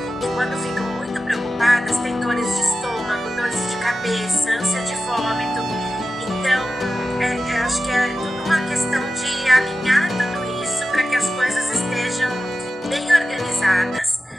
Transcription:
Already playing: F#3 A3 D4 F#4
0.08 A4
0.21 E2 B2 E3 G3 B3 E4 G4
0.50 E4
0.76 E3 G3 B3 G4
1.07 E3 G3 B3 G4
1.33 E3 G3 B3 G4
1.59 E3 G3 B3 G4
1.88 E2 B2 E3 G3 B3 G4
2.29 D6
2.43 E3 G3 B3 G4 B5
2.58 A#5
2.71 A5
2.83 G5
2.97 E3 G3 B3 G4 E5
3.13 D5
3.25 B4
3.40 A#4
3.51 B2 F#3 A3 D4 F#4
3.56 A4
3.82 F#4
4.05 F#3 A3 D4 F#4
4.33 A3 D4 F#4
4.60 F#3 A3 D4 F#4 D5
4.77 E5
4.92 A5
5.17 B2 F#3 A3 D4 F#4
5.70 F#3 A3 D4 F#4
5.98 A3 D4 F#4
6.03 E5
6.27 F#3 A3 D4 F#4 D5
6.55 A3 D4 F#4 B4
6.80 E2 B2 E3 G3 B3 G4 B4
7.36 E3 G3 B3 G4 E5
7.64 D5
7.92 E3 G3 B3 G4
8.19 E3 G3 B3 G4 C5
8.45 E2 B2 E3 G3 B3 G4 B4
9.01 E3 G3 B3 G4
9.55 E3 G3 B3 G4
9.82 E3 G3 B3 G4 B4
10.08 B2 F#3 A3 D4 F#4 B4
10.35 D5
10.62 F#3 E5
10.67 A3 D4 F#4
10.90 F#4 D5
10.95 A3 D4
11.16 F#3 D5
11.21 A3 D4 F#4
11.42 F#4 C5
11.48 A3 D4
11.69 B2 B4
11.74 F#3 A3 D4 F#4
12.28 F#3 A3 D4 F#4
12.82 F#3 A3 D4 F#4
13.08 B4
13.35 E2 B2 B4
13.40 E3 G3 B3 G4
13.91 E3 E5
13.95 G3

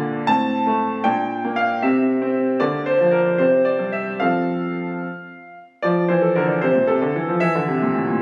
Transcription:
Already playing: A#2 D3 A#3 D5
0.27 A2 C4 A5
0.67 A3
1.04 A#2 D4 G5
1.44 A#3
1.56 F5
1.82 C3 C4 E5
2.22 C4
2.60 D3 A#3 D5
2.86 C5
3.00 F3
3.11 A#4
3.38 C3 C4 C5
3.65 D5
3.79 G2
3.92 E5
4.20 F3 C4 A4 F5
5.82 F3 D5
6.08 E3 C5
6.22 A4
6.35 D3 A#4
6.48 D5
6.61 C3 C5
6.75 A#2
6.87 C3 A4
7.02 D3
7.16 E3
7.28 F3
7.40 E3 E5
7.55 D3
7.68 C3
7.82 A#2
7.94 A2
8.07 A#2

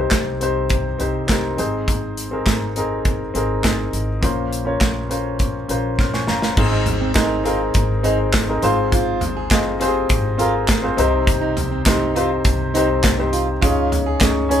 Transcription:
Already playing: C3 C4
0.00 D#4 G4 C5
0.11 C2, kick, snare, clap, closed hi-hat
0.41 C4 D#4 G4 C5, closed hi-hat
0.69 kick, closed hi-hat
0.99 C2 C4 D#4 G4 C5, closed hi-hat
1.27 C4 D#4 G4 A#4, kick, snare, clap, closed hi-hat
1.57 G#1 G#2 C4 D#4 G#4 C5, closed hi-hat
1.88 kick, closed hi-hat
2.17 closed hi-hat
2.31 C4 D#4 G#4 A#4
2.46 G#1, kick, snare, clap, closed hi-hat
2.76 C4 D#4 G#4 A#4, closed hi-hat
3.05 kick, closed hi-hat
3.34 G#1 C4 D#4 G#4 A#4, closed hi-hat
3.63 C4 D#4 G#4 D#5, kick, snare, clap, closed hi-hat
3.93 G#1, closed hi-hat
4.21 A#1 A#2 C#4 F4 A#4 C5, kick, closed hi-hat
4.53 closed hi-hat
4.65 C#4 F4 A#4 C#5
4.81 A#1, kick, snare, clap, closed hi-hat
5.09 C#4 F4 A#4 C5, closed hi-hat
5.39 kick, closed hi-hat
5.68 A#1 C#4 F4 A#4 C5, closed hi-hat
5.99 C6 F6, kick, snare
6.13 G#5 C#6, snare
6.27 G1 F5 A#5, snare
6.42 C5 F5, snare
6.56 G#1 G#2 C4 D#4 G#4 C5, kick, crash
6.72 D#4
6.86 closed hi-hat, floor tom
7.01 C4
7.15 C4 D#4 G#4 A#4, kick, snare, clap, closed hi-hat
7.44 C4 D#4 F4 G#4 A#4, closed hi-hat
7.74 G#1, kick, closed hi-hat
8.03 C4 D#4 G#4 C5, closed hi-hat
8.33 kick, snare, clap, closed hi-hat
8.48 C4 D#4 G#4 A#4
8.62 G#1 G#2 C4 F4 G#4 C5, closed hi-hat
8.92 F4, kick, closed hi-hat
9.21 closed hi-hat, floor tom
9.37 G#4
9.51 C4 F4 G#4 D#5, kick, snare, clap, closed hi-hat
9.80 C4 F4 G4 G#4 C5, closed hi-hat
9.88 G#4
10.09 G#1, kick, closed hi-hat
10.38 C4 F4 G#4 A#4, closed hi-hat
10.68 kick, snare, clap, closed hi-hat
10.83 C4 F4 G#4 C5
10.97 C2 C3 C4 D#4 G4 C5, closed hi-hat
11.27 kick, closed hi-hat
11.41 D#4
11.57 closed hi-hat, floor tom
11.72 C4
11.86 C4 D#4 G4 C5, kick, snare, clap, closed hi-hat
12.15 C4 D#4 F4 G4 C5, closed hi-hat
12.45 C2, kick, closed hi-hat
12.74 C4 D#4 G4 C5, closed hi-hat
13.04 kick, snare, clap, closed hi-hat
13.18 C4 D#4 G4 C5
13.33 F4, closed hi-hat
13.61 C#2 C#3 C#4 D#4 F4 G#4 C#5, kick, closed hi-hat
13.92 closed hi-hat, floor tom
14.06 G#4
14.20 C#4 D#4 G#4 C#5, kick, snare, clap, closed hi-hat
14.49 C#4 D#4 G#4 C#5, closed hi-hat

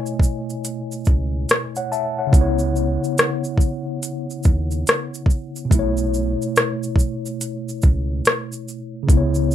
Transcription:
Already playing: B2 A3 E4 C#5 D#5 G#5
0.06 shaker
0.20 kick, shaker
0.50 shaker
0.65 closed hi-hat, shaker
0.92 shaker
1.05 C#2, kick, shaker
1.49 cross-stick, closed hi-hat, shaker
1.76 C#5 F#5, shaker
1.92 E5 A5, shaker
2.19 C#5 F#5
2.27 C#3
2.32 C#2 B3, kick, closed hi-hat, shaker
2.36 E4
2.41 C#5
2.59 shaker
2.76 shaker
3.04 shaker
3.18 cross-stick, closed hi-hat, shaker
3.44 shaker
3.58 kick, shaker
4.03 closed hi-hat, shaker
4.30 shaker
4.43 D#2, kick, shaker
4.71 shaker
4.87 cross-stick, closed hi-hat, shaker
5.14 shaker
5.26 kick
5.30 shaker
5.56 shaker
5.65 B2
5.70 B1 A3, kick, closed hi-hat, shaker
5.74 E4
5.79 C#5
5.97 shaker
6.14 shaker
6.42 shaker
6.56 cross-stick, closed hi-hat, shaker
6.83 shaker
6.96 kick, shaker
7.26 shaker
7.41 closed hi-hat, shaker
7.69 shaker
7.82 C#2, kick, shaker
8.25 cross-stick, closed hi-hat, shaker
8.52 shaker
8.68 shaker
9.03 C#3
9.07 C#2 B3, kick, closed hi-hat, shaker
9.12 E4
9.17 C#5
9.35 shaker

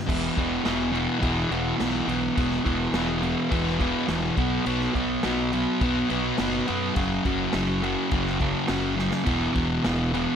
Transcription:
0.06 E1 E2 B2 E3, kick, crash
0.36 E1 E2 B2 E3, kick, crash
0.63 E1 E2 B2 E3, snare, crash
0.92 E2 B2 E3, crash
1.19 E2 B2 E3, kick, crash
1.23 E1
1.51 E1 E2 B2 E3, crash
1.78 B1 E2 B2 E3, snare, crash
2.07 B1 E2 B2 E3, crash
2.36 E1 E2 B2 E3, kick, crash
2.51 snare
2.64 E1 E2 B2 E3, kick, crash
2.93 E1 E2 B2 E3, snare, crash
3.22 E2 B2 E3, crash
3.50 E1 E2 B2 E3, kick, crash
3.66 snare
3.79 E2 B2 E3, kick, crash
4.06 E1 E2 B2 E3, snare, crash
4.36 B1 B2 F#3 B3, kick, crash
4.65 B1 B2 F#3 B3, crash
4.80 snare
4.94 B1 B2 F#3 B3, kick, crash
5.23 B1 B2 F#3 B3, snare, crash
5.52 B2 F#3 B3, crash
5.81 B1 B2 F#3 B3, kick, crash
6.09 B1 B2 F#3 B3, crash
6.38 F#1 B2 F#3 B3, snare, crash
6.66 F#2 B2 F#3 B3, crash
6.95 F#1 F#2 C#3 F#3, kick, crash
7.24 F#1 F#2 C#3 F#3, kick, crash
7.53 F#1 F#2 C#3 F#3, snare, crash
7.81 F#2 C#3 F#3, crash
8.11 F#1 F#2 C#3 F#3, kick, crash
8.26 snare
8.39 F#2 C#3 F#3, kick, crash
8.67 F#1 F#2 C#3 F#3, snare, crash
8.96 F#2 C#3 F#3, snare
9.11 snare
9.24 E1 E2 B2 E3, kick, crash
9.53 E1 E2 B2 E3, kick, crash
9.84 E1 E2 B2 E3, snare, crash
10.12 E2 B2 E3, crash

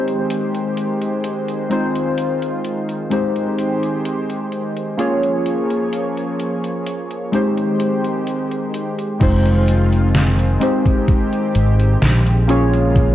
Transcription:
Already playing: D#3 G#3 C4 D#4 G4 C5
0.08 closed hi-hat
0.30 closed hi-hat
0.55 closed hi-hat
0.77 closed hi-hat
1.02 closed hi-hat
1.24 closed hi-hat
1.49 closed hi-hat
1.69 G#3 C4 D#4 F4 C5, closed hi-hat
1.95 closed hi-hat
2.18 closed hi-hat
2.42 closed hi-hat
2.65 closed hi-hat
2.89 closed hi-hat
3.10 G#3 C4 D#4 G4 C5, closed hi-hat
3.36 closed hi-hat
3.59 closed hi-hat
3.83 closed hi-hat
4.05 closed hi-hat
4.30 closed hi-hat
4.52 closed hi-hat
4.77 closed hi-hat
4.97 F3 A#3 C#4 F4 G#4 C#5, closed hi-hat
5.23 closed hi-hat
5.46 closed hi-hat
5.70 closed hi-hat
5.93 closed hi-hat
6.17 closed hi-hat
6.40 closed hi-hat
6.64 closed hi-hat
6.86 closed hi-hat
7.11 closed hi-hat
7.32 D#3 G#3 C4 D#4 G4 C5, closed hi-hat
7.58 closed hi-hat
7.80 closed hi-hat
8.05 closed hi-hat
8.27 closed hi-hat
8.51 closed hi-hat
8.74 closed hi-hat
8.98 closed hi-hat
9.20 F1 D#3 G#3 C4 D#4 F4 C5, kick, closed hi-hat, crash, tambourine
9.45 closed hi-hat, tambourine
9.68 closed hi-hat
9.92 closed hi-hat, tambourine
10.15 snare, closed hi-hat, tambourine
10.39 closed hi-hat, tambourine
10.60 G#3 C4 D#4 G4 C5, closed hi-hat
10.86 kick, closed hi-hat, tambourine
11.08 kick, closed hi-hat, tambourine
11.33 closed hi-hat, tambourine
11.55 G#1, closed hi-hat
11.80 closed hi-hat, tambourine
12.02 A#1, snare, closed hi-hat, tambourine
12.27 closed hi-hat, tambourine
12.47 C#3 G#3 A#3 C#4 F4 G#4 C#5, closed hi-hat
12.74 closed hi-hat, tambourine
12.96 kick, closed hi-hat, tambourine

